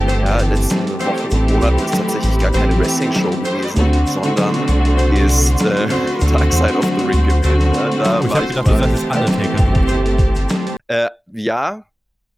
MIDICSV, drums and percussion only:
0, 0, Header, 1, 2, 480
1, 0, Start_track
1, 0, Tempo, 612245
1, 1026, Time_signature, 4, 2, 24, 8
1, 8443, End_track
2, 0, Start_track
2, 0, Title_t, "Drums"
2, 65, Note_on_c, 9, 82, 72
2, 73, Note_on_c, 9, 42, 85
2, 144, Note_off_c, 9, 82, 0
2, 152, Note_off_c, 9, 42, 0
2, 205, Note_on_c, 9, 42, 56
2, 284, Note_off_c, 9, 42, 0
2, 302, Note_on_c, 9, 82, 47
2, 310, Note_on_c, 9, 42, 76
2, 381, Note_off_c, 9, 82, 0
2, 389, Note_off_c, 9, 42, 0
2, 433, Note_on_c, 9, 82, 50
2, 446, Note_on_c, 9, 42, 49
2, 512, Note_off_c, 9, 82, 0
2, 524, Note_off_c, 9, 42, 0
2, 546, Note_on_c, 9, 82, 70
2, 548, Note_on_c, 9, 42, 89
2, 555, Note_on_c, 9, 38, 121
2, 624, Note_off_c, 9, 82, 0
2, 627, Note_off_c, 9, 42, 0
2, 634, Note_off_c, 9, 38, 0
2, 683, Note_on_c, 9, 42, 52
2, 761, Note_off_c, 9, 42, 0
2, 783, Note_on_c, 9, 82, 52
2, 788, Note_on_c, 9, 42, 75
2, 862, Note_off_c, 9, 82, 0
2, 867, Note_off_c, 9, 42, 0
2, 922, Note_on_c, 9, 42, 57
2, 1001, Note_off_c, 9, 42, 0
2, 1025, Note_on_c, 9, 82, 84
2, 1032, Note_on_c, 9, 42, 92
2, 1103, Note_off_c, 9, 82, 0
2, 1110, Note_off_c, 9, 42, 0
2, 1163, Note_on_c, 9, 42, 63
2, 1241, Note_off_c, 9, 42, 0
2, 1263, Note_on_c, 9, 82, 57
2, 1274, Note_on_c, 9, 42, 64
2, 1342, Note_off_c, 9, 82, 0
2, 1353, Note_off_c, 9, 42, 0
2, 1397, Note_on_c, 9, 82, 58
2, 1399, Note_on_c, 9, 42, 57
2, 1475, Note_off_c, 9, 82, 0
2, 1477, Note_off_c, 9, 42, 0
2, 1506, Note_on_c, 9, 82, 76
2, 1507, Note_on_c, 9, 42, 95
2, 1514, Note_on_c, 9, 38, 106
2, 1584, Note_off_c, 9, 82, 0
2, 1585, Note_off_c, 9, 42, 0
2, 1592, Note_off_c, 9, 38, 0
2, 1640, Note_on_c, 9, 42, 63
2, 1718, Note_off_c, 9, 42, 0
2, 1747, Note_on_c, 9, 42, 74
2, 1750, Note_on_c, 9, 82, 53
2, 1826, Note_off_c, 9, 42, 0
2, 1828, Note_off_c, 9, 82, 0
2, 1883, Note_on_c, 9, 42, 60
2, 1961, Note_off_c, 9, 42, 0
2, 1985, Note_on_c, 9, 82, 71
2, 1994, Note_on_c, 9, 42, 84
2, 2063, Note_off_c, 9, 82, 0
2, 2072, Note_off_c, 9, 42, 0
2, 2122, Note_on_c, 9, 38, 40
2, 2125, Note_on_c, 9, 42, 53
2, 2201, Note_off_c, 9, 38, 0
2, 2204, Note_off_c, 9, 42, 0
2, 2222, Note_on_c, 9, 82, 50
2, 2230, Note_on_c, 9, 42, 77
2, 2300, Note_off_c, 9, 82, 0
2, 2309, Note_off_c, 9, 42, 0
2, 2353, Note_on_c, 9, 82, 49
2, 2366, Note_on_c, 9, 42, 50
2, 2431, Note_off_c, 9, 82, 0
2, 2444, Note_off_c, 9, 42, 0
2, 2465, Note_on_c, 9, 82, 68
2, 2468, Note_on_c, 9, 42, 87
2, 2474, Note_on_c, 9, 38, 116
2, 2543, Note_off_c, 9, 82, 0
2, 2546, Note_off_c, 9, 42, 0
2, 2553, Note_off_c, 9, 38, 0
2, 2602, Note_on_c, 9, 42, 51
2, 2681, Note_off_c, 9, 42, 0
2, 2704, Note_on_c, 9, 82, 55
2, 2708, Note_on_c, 9, 42, 75
2, 2782, Note_off_c, 9, 82, 0
2, 2787, Note_off_c, 9, 42, 0
2, 2843, Note_on_c, 9, 42, 59
2, 2921, Note_off_c, 9, 42, 0
2, 2945, Note_on_c, 9, 82, 82
2, 2951, Note_on_c, 9, 42, 87
2, 3023, Note_off_c, 9, 82, 0
2, 3030, Note_off_c, 9, 42, 0
2, 3083, Note_on_c, 9, 42, 64
2, 3161, Note_off_c, 9, 42, 0
2, 3184, Note_on_c, 9, 82, 56
2, 3194, Note_on_c, 9, 42, 66
2, 3262, Note_off_c, 9, 82, 0
2, 3272, Note_off_c, 9, 42, 0
2, 3317, Note_on_c, 9, 82, 58
2, 3319, Note_on_c, 9, 42, 59
2, 3395, Note_off_c, 9, 82, 0
2, 3397, Note_off_c, 9, 42, 0
2, 3426, Note_on_c, 9, 42, 99
2, 3427, Note_on_c, 9, 82, 75
2, 3433, Note_on_c, 9, 38, 107
2, 3504, Note_off_c, 9, 42, 0
2, 3506, Note_off_c, 9, 82, 0
2, 3511, Note_off_c, 9, 38, 0
2, 3559, Note_on_c, 9, 42, 61
2, 3637, Note_off_c, 9, 42, 0
2, 3667, Note_on_c, 9, 42, 76
2, 3671, Note_on_c, 9, 82, 54
2, 3745, Note_off_c, 9, 42, 0
2, 3749, Note_off_c, 9, 82, 0
2, 3803, Note_on_c, 9, 42, 57
2, 3881, Note_off_c, 9, 42, 0
2, 3906, Note_on_c, 9, 82, 73
2, 3913, Note_on_c, 9, 42, 84
2, 3984, Note_off_c, 9, 82, 0
2, 3991, Note_off_c, 9, 42, 0
2, 4044, Note_on_c, 9, 42, 57
2, 4123, Note_off_c, 9, 42, 0
2, 4143, Note_on_c, 9, 82, 48
2, 4150, Note_on_c, 9, 42, 76
2, 4221, Note_off_c, 9, 82, 0
2, 4228, Note_off_c, 9, 42, 0
2, 4274, Note_on_c, 9, 82, 50
2, 4285, Note_on_c, 9, 42, 49
2, 4352, Note_off_c, 9, 82, 0
2, 4363, Note_off_c, 9, 42, 0
2, 4386, Note_on_c, 9, 82, 69
2, 4387, Note_on_c, 9, 42, 89
2, 4394, Note_on_c, 9, 38, 119
2, 4465, Note_off_c, 9, 82, 0
2, 4466, Note_off_c, 9, 42, 0
2, 4472, Note_off_c, 9, 38, 0
2, 4522, Note_on_c, 9, 42, 51
2, 4601, Note_off_c, 9, 42, 0
2, 4625, Note_on_c, 9, 82, 52
2, 4628, Note_on_c, 9, 42, 78
2, 4703, Note_off_c, 9, 82, 0
2, 4707, Note_off_c, 9, 42, 0
2, 4762, Note_on_c, 9, 42, 59
2, 4840, Note_off_c, 9, 42, 0
2, 4866, Note_on_c, 9, 82, 81
2, 4871, Note_on_c, 9, 42, 94
2, 4944, Note_off_c, 9, 82, 0
2, 4950, Note_off_c, 9, 42, 0
2, 5003, Note_on_c, 9, 42, 63
2, 5082, Note_off_c, 9, 42, 0
2, 5104, Note_on_c, 9, 82, 56
2, 5115, Note_on_c, 9, 42, 66
2, 5183, Note_off_c, 9, 82, 0
2, 5193, Note_off_c, 9, 42, 0
2, 5239, Note_on_c, 9, 42, 56
2, 5318, Note_off_c, 9, 42, 0
2, 5347, Note_on_c, 9, 82, 72
2, 5348, Note_on_c, 9, 42, 99
2, 5354, Note_on_c, 9, 38, 110
2, 5426, Note_off_c, 9, 42, 0
2, 5426, Note_off_c, 9, 82, 0
2, 5432, Note_off_c, 9, 38, 0
2, 5479, Note_on_c, 9, 42, 62
2, 5558, Note_off_c, 9, 42, 0
2, 5588, Note_on_c, 9, 42, 73
2, 5591, Note_on_c, 9, 82, 54
2, 5666, Note_off_c, 9, 42, 0
2, 5669, Note_off_c, 9, 82, 0
2, 5719, Note_on_c, 9, 82, 48
2, 5723, Note_on_c, 9, 42, 60
2, 5798, Note_off_c, 9, 82, 0
2, 5801, Note_off_c, 9, 42, 0
2, 5826, Note_on_c, 9, 82, 72
2, 5833, Note_on_c, 9, 42, 84
2, 5904, Note_off_c, 9, 82, 0
2, 5911, Note_off_c, 9, 42, 0
2, 5962, Note_on_c, 9, 38, 39
2, 5964, Note_on_c, 9, 42, 55
2, 6040, Note_off_c, 9, 38, 0
2, 6043, Note_off_c, 9, 42, 0
2, 6063, Note_on_c, 9, 82, 49
2, 6070, Note_on_c, 9, 42, 75
2, 6141, Note_off_c, 9, 82, 0
2, 6149, Note_off_c, 9, 42, 0
2, 6206, Note_on_c, 9, 42, 48
2, 6284, Note_off_c, 9, 42, 0
2, 6306, Note_on_c, 9, 82, 68
2, 6308, Note_on_c, 9, 42, 89
2, 6315, Note_on_c, 9, 38, 116
2, 6385, Note_off_c, 9, 82, 0
2, 6387, Note_off_c, 9, 42, 0
2, 6393, Note_off_c, 9, 38, 0
2, 6443, Note_on_c, 9, 42, 52
2, 6521, Note_off_c, 9, 42, 0
2, 6545, Note_on_c, 9, 82, 51
2, 6548, Note_on_c, 9, 42, 72
2, 6623, Note_off_c, 9, 82, 0
2, 6627, Note_off_c, 9, 42, 0
2, 6681, Note_on_c, 9, 42, 60
2, 6760, Note_off_c, 9, 42, 0
2, 6786, Note_on_c, 9, 82, 82
2, 6787, Note_on_c, 9, 36, 116
2, 6791, Note_on_c, 9, 42, 90
2, 6864, Note_off_c, 9, 82, 0
2, 6866, Note_off_c, 9, 36, 0
2, 6869, Note_off_c, 9, 42, 0
2, 6922, Note_on_c, 9, 42, 63
2, 7000, Note_off_c, 9, 42, 0
2, 7024, Note_on_c, 9, 82, 57
2, 7033, Note_on_c, 9, 42, 64
2, 7102, Note_off_c, 9, 82, 0
2, 7111, Note_off_c, 9, 42, 0
2, 7158, Note_on_c, 9, 42, 56
2, 7158, Note_on_c, 9, 82, 58
2, 7236, Note_off_c, 9, 42, 0
2, 7236, Note_off_c, 9, 82, 0
2, 7267, Note_on_c, 9, 42, 95
2, 7267, Note_on_c, 9, 82, 76
2, 7273, Note_on_c, 9, 38, 110
2, 7345, Note_off_c, 9, 42, 0
2, 7345, Note_off_c, 9, 82, 0
2, 7352, Note_off_c, 9, 38, 0
2, 7399, Note_on_c, 9, 42, 63
2, 7477, Note_off_c, 9, 42, 0
2, 7507, Note_on_c, 9, 42, 75
2, 7510, Note_on_c, 9, 82, 53
2, 7515, Note_on_c, 9, 36, 95
2, 7586, Note_off_c, 9, 42, 0
2, 7589, Note_off_c, 9, 82, 0
2, 7594, Note_off_c, 9, 36, 0
2, 7643, Note_on_c, 9, 42, 60
2, 7647, Note_on_c, 9, 36, 96
2, 7721, Note_off_c, 9, 42, 0
2, 7725, Note_off_c, 9, 36, 0
2, 7746, Note_on_c, 9, 82, 72
2, 7753, Note_on_c, 9, 42, 85
2, 7824, Note_off_c, 9, 82, 0
2, 7832, Note_off_c, 9, 42, 0
2, 7885, Note_on_c, 9, 42, 56
2, 7963, Note_off_c, 9, 42, 0
2, 7982, Note_on_c, 9, 82, 49
2, 7985, Note_on_c, 9, 36, 100
2, 7990, Note_on_c, 9, 42, 78
2, 8061, Note_off_c, 9, 82, 0
2, 8063, Note_off_c, 9, 36, 0
2, 8069, Note_off_c, 9, 42, 0
2, 8113, Note_on_c, 9, 82, 50
2, 8126, Note_on_c, 9, 42, 49
2, 8192, Note_off_c, 9, 82, 0
2, 8205, Note_off_c, 9, 42, 0
2, 8225, Note_on_c, 9, 82, 72
2, 8229, Note_on_c, 9, 42, 90
2, 8236, Note_on_c, 9, 38, 118
2, 8304, Note_off_c, 9, 82, 0
2, 8307, Note_off_c, 9, 42, 0
2, 8314, Note_off_c, 9, 38, 0
2, 8364, Note_on_c, 9, 42, 53
2, 8442, Note_off_c, 9, 42, 0
2, 8443, End_track
0, 0, End_of_file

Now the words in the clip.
ja, letzten Wochen und Monaten, ist tatsächlich gar keine Wrestling-Show gewesen, sondern ist äh, Dark Side of the Ring gewesen. Ja, da oh, ich habe gedacht, du sagst jetzt Undertaker-Doku. Äh, ja,